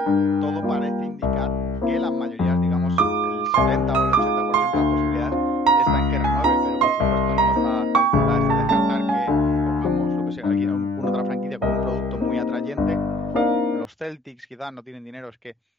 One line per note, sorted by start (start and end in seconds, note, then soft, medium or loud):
0.00 0.99 A#4 medium
0.00 1.00 G5 medium
0.06 0.55 G2 medium
0.63 1.04 G3 soft
0.63 1.05 A#3 soft
0.63 1.05 F4 medium
1.22 1.73 C2 medium
1.81 2.23 A#3 soft
1.81 2.24 C4 soft
1.81 2.24 E4 medium
2.39 2.91 F2 medium
2.98 3.41 G#3 soft
2.98 3.41 D#4 soft
2.98 3.41 F4 soft
2.98 3.58 D6 medium
3.54 4.08 C2 medium
3.54 4.08 C3 medium
3.54 4.69 G#5 medium
3.54 3.63 C6 medium
3.95 4.13 D#6 medium
4.13 4.58 G#3 soft
4.13 4.58 D#4 soft
4.13 4.56 D6 medium
4.18 4.59 F4 medium
4.54 5.66 F5 medium
4.54 5.65 C6 medium
4.73 5.23 D2 medium
5.31 5.72 C4 soft
5.31 5.72 D4 soft
5.31 5.72 F4 medium
5.66 6.79 F5 medium
5.66 6.21 A#5 loud
5.87 6.36 C#2 medium
6.24 6.42 G#5 medium
6.44 6.85 B3 soft
6.44 6.85 C#4 soft
6.44 6.85 D#4 soft
6.44 6.85 F4 medium
6.44 6.80 A#5 medium
6.81 7.92 D#5 medium
6.81 7.40 C6 medium
7.00 7.49 C2 medium
7.38 7.91 A#5 medium
7.56 7.97 A#3 medium
7.56 7.97 C4 soft
7.56 7.97 D#4 medium
7.95 9.05 G5 medium
7.95 8.48 C#6 medium
8.13 8.63 A1 medium
8.13 8.63 C#3 medium
8.50 8.67 A5 medium
8.69 9.11 G3 soft
8.69 9.11 A3 soft
8.69 9.12 C#4 medium
8.69 9.06 A5 medium
9.09 10.20 F5 medium
9.09 10.20 G#5 medium
9.27 9.77 D2 medium
9.27 9.77 D3 medium
9.84 10.26 F3 soft
9.84 10.26 C4 soft
9.84 10.27 D4 medium
10.43 10.95 G2 medium
11.03 11.46 G3 soft
11.03 11.46 B3 soft
11.03 11.46 F4 soft
11.62 12.13 C2 medium
11.62 13.31 G4 soft
11.62 13.31 A#4 soft
11.62 13.40 D#5 medium
12.20 12.62 A#3 soft
12.20 12.62 C4 soft
12.20 12.63 D#4 soft
12.77 13.27 G1 medium
12.77 13.27 G2 medium
13.34 13.75 A#3 soft
13.34 13.76 C4 soft
13.34 13.76 D4 soft
13.34 13.76 D#4 soft
13.34 13.85 A#4 medium
13.34 13.85 D5 medium
13.34 13.85 F5 medium